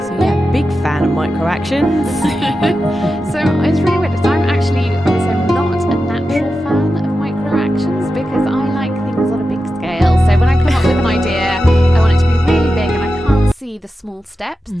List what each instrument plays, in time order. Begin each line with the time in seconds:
Already playing: upright piano C#2 C#3 G#3 C4 C#4 F4 G#4, string section C#3 F4 C5, nylon-string guitar G#4
0.18 upright piano F1 F2 G#3 C4 D#4 F4, string section F2 D#3 G#4, nylon-string guitar G#4
0.99 upright piano G#3 C4 D#4 F4, nylon-string guitar F#4
1.81 upright piano G#3 C4 D#4 F4
2.22 upright piano A#5
2.43 upright piano G#5
2.61 upright piano G#3 C4 D#4 G#4 F5
2.82 upright piano D#5
3.02 upright piano D#5
3.43 upright piano F#1 F#2 F#3 A#3 C#4 D#4, string section F#2 C#3 F5, nylon-string guitar D#4
3.87 nylon-string guitar F4
4.24 upright piano A#3 C#4 D#4 F4, nylon-string guitar G#4
5.05 upright piano F#3 A#3 C#4 D#4, nylon-string guitar F#4
5.49 nylon-string guitar F4
5.87 upright piano A#3 C#4 D#4 F4
6.29 nylon-string guitar D#4
6.68 upright piano G#1 G#2 G#3 C4 D#4 G#4, string section G#2 D#3 C4
7.52 upright piano G#3 C4 D#4 G#4
8.34 upright piano G#3 C4 D#4 G#4
9.17 upright piano G#3 C4 D#4 G#4
9.99 fingered electric bass E1, upright piano F#3 B3 E4 F#4, string section B3 F#5 E6, nylon-string guitar F#4
10.83 upright piano F#3 B3 E4 G#4, nylon-string guitar C#5
11.64 fingered electric bass E1, upright piano F#3 B3 E4 G#4, nylon-string guitar B4
12.47 upright piano F#3 B3 E4 G#4, nylon-string guitar A#4
12.89 nylon-string guitar G#4
13.28 fingered electric bass G#1, upright piano G#2 G#3 C4 D#4 G#4, string section C5 G#5 D#6